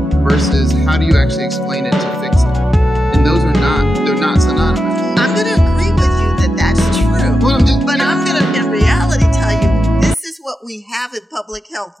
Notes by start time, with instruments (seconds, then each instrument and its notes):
Already playing: tine electric piano E3 F#3 A3 C#4, analog synth pad E4 C#5 F#5
0.11 fretless electric bass D2, closed hi-hat
0.30 snare, closed hi-hat
0.51 fretless electric bass D2, tine electric piano E3 F#3 A3 B3, closed hi-hat
0.71 closed hi-hat
0.92 closed hi-hat
1.09 fretless electric bass B1, tine electric piano D3 F#3 A3 C#5, analog synth pad F#4 B4 F#5, kick, closed hi-hat, cabasa
1.33 closed hi-hat
1.52 closed hi-hat, cabasa
1.74 closed hi-hat, cabasa
1.92 tenor saxophone D4, snare, closed hi-hat, cabasa
2.15 closed hi-hat
2.33 fretless electric bass B1, tenor saxophone E4, kick, cabasa
2.46 tenor saxophone D4
2.55 tenor saxophone C#4, closed hi-hat, cabasa
2.64 tenor saxophone D4
2.73 tenor saxophone A4, kick, closed hi-hat, cabasa
2.95 closed hi-hat
3.13 fretless electric bass B1, tine electric piano D3 F#3 A3 D4, kick, closed hi-hat, cabasa
3.36 closed hi-hat, cabasa
3.54 tenor saxophone G#4, snare, closed hi-hat, cabasa
3.76 fretless electric bass F#1, closed hi-hat
3.94 tine electric piano F#3 G#3 B3 D4, analog synth pad E4 B4 G#5, closed hi-hat, cabasa
4.17 closed hi-hat, cabasa
4.29 tenor saxophone G#4
4.34 tine electric piano F#3 G#3 B3 D4, tenor saxophone F#4, muted fretless electric bass stroke, kick, closed hi-hat, cabasa
4.57 fretless electric bass E1, closed hi-hat
4.76 tenor saxophone E4, closed hi-hat, cabasa
4.98 closed hi-hat, cabasa
5.17 snare, closed hi-hat, cabasa
5.38 closed hi-hat
5.57 fretless electric bass E1, tenor saxophone E4, kick, cabasa
5.79 closed hi-hat, cabasa
5.98 tenor saxophone F#4, kick, closed hi-hat, cabasa
6.19 closed hi-hat
6.37 tine electric piano F#3 G#3 B3 E4, kick, closed hi-hat, cabasa
6.60 fretless electric bass E1, closed hi-hat, cabasa
6.78 tenor saxophone E4, snare, closed hi-hat, cabasa
7.00 fretless electric bass A1, closed hi-hat
7.18 tine electric piano E3 G#3 B3 C#4, analog synth pad C#5, closed hi-hat, cabasa
7.41 closed hi-hat, cabasa
7.58 fretless electric bass A1, tine electric piano E3 G#3 B3 C#4, kick, closed hi-hat, cabasa
7.81 closed hi-hat
7.99 tenor saxophone F#4, closed hi-hat, cabasa
8.22 closed hi-hat, cabasa
8.40 snare, closed hi-hat, cabasa
8.62 closed hi-hat
8.81 fretless electric bass A1, tenor saxophone F#4, kick, cabasa
9.03 closed hi-hat, cabasa
9.21 tenor saxophone E4, kick, closed hi-hat, cabasa
9.43 closed hi-hat
9.61 fretless electric bass A1, tine electric piano E3 G#3 B3 E4, kick, closed hi-hat, cabasa
9.84 closed hi-hat, cabasa
10.03 tenor saxophone E4, snare, closed hi-hat, cabasa